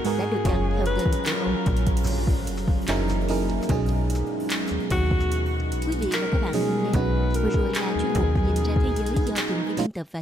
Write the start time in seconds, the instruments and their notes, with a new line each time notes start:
Already playing: analog synth pad G#3 B3 D#4 F#4
0.04 fm electric piano G#2 G#3 B3 F#4 A#4, alto saxophone G#4, open hi-hat
0.45 fm bass F#1, fm electric piano F#3 C#4 F4 G#4 C#5, analog synth pad F#3 C#4 F4 A#5, kick, closed hi-hat
0.86 alto saxophone B4, closed hi-hat
0.99 closed hi-hat
1.06 kick
1.13 closed hi-hat
1.26 alto saxophone A#4, clap, closed hi-hat
1.47 fm bass A#1
1.66 fm bass A#1, kick, closed hi-hat, open hi-hat
1.77 closed hi-hat
1.87 kick, closed hi-hat
1.97 closed hi-hat
2.07 closed hi-hat
2.27 kick
2.47 fm bass F#1, closed hi-hat
2.68 kick
2.88 fm bass F#1, analog synth pad E3 A#3, fm electric piano F#3 C#4 D#4 E4 G#4 A#4, clap, closed hi-hat
3.28 fm electric piano F#3 C#4 D#4 E4 G#4 A#4, open hi-hat
3.69 fm bass B1, fm electric piano B2 F#3 C#4 D#4 G#4, analog synth pad G#3 B3 D#4, kick, closed hi-hat
4.10 closed hi-hat
4.50 clap, closed hi-hat
4.71 fm bass D#2
4.90 fm bass D#2, alto saxophone F#4, kick, closed hi-hat
5.11 kick
5.32 closed hi-hat
5.72 fm bass B1, closed hi-hat
5.82 closed hi-hat
5.92 closed hi-hat
6.02 closed hi-hat
6.12 alto saxophone A#4, clap, closed hi-hat
6.33 kick
6.53 fm electric piano B2 F#3 C#4 D#4 G#4, alto saxophone G#4, open hi-hat
6.93 fm bass B1, fm electric piano B2 F#3 C#4 D#4 F#4, alto saxophone B4, kick, closed hi-hat
7.34 alto saxophone A#4, closed hi-hat
7.54 kick
7.75 alto saxophone G#4, clap, closed hi-hat
7.96 fm bass D#2
8.15 fm bass D#2, kick, closed hi-hat
8.36 alto saxophone G#4, kick
8.56 closed hi-hat
8.76 kick
8.96 fm bass B1, closed hi-hat
9.06 closed hi-hat
9.16 kick, closed hi-hat
9.27 closed hi-hat
9.36 clap, closed hi-hat
9.77 fm electric piano B2 F#3 C#4 D#4 F4, open hi-hat